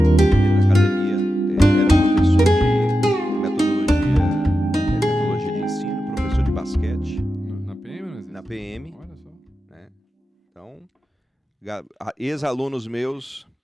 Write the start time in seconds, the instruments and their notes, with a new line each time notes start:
Already playing: upright bass D#2, tine electric piano G3 C4 D4 F4, nylon-string guitar A#4
0.19 nylon-string guitar G4
0.32 upright bass G2
0.75 nylon-string guitar F4
1.57 upright bass G2, tine electric piano G3 C4 D4 F4
1.62 nylon-string guitar D4
1.84 tine electric piano G#3 C4
1.89 upright bass F2, tine electric piano D#4 G5, nylon-string guitar D#4
2.17 upright bass F2
2.39 nylon-string guitar A#4
2.46 nylon-string guitar G#4
2.61 upright bass A#2
3.03 nylon-string guitar F4
3.29 tine electric piano G#3 C4 D#4 G4
3.59 nylon-string guitar D#4
3.88 upright bass D#2, nylon-string guitar D4
4.02 upright bass C2
4.13 upright bass F2, tine electric piano G#3 C4
4.17 tine electric piano D#3 G5
4.45 upright bass F2
4.74 nylon-string guitar D#4
4.87 upright bass A#2
5.02 nylon-string guitar G#4
5.55 tine electric piano G#3 C4
5.60 tine electric piano D#4 G5
6.17 upright bass D#2, nylon-string guitar C4
6.31 upright bass C2
6.41 tine electric piano G3 C4
6.46 upright bass D#2, tine electric piano D4 F4
6.74 upright bass D#2
7.17 upright bass G2
7.86 tine electric piano G3 C4 D4 F4
8.45 upright bass A#1
8.59 upright bass A#1
8.71 upright bass D#2, tine electric piano G3 C4
8.75 tine electric piano D4 F4
9.02 upright bass D#2
9.46 upright bass G2
10.13 tine electric piano G3 C4
10.18 tine electric piano D4 F4
10.74 upright bass G2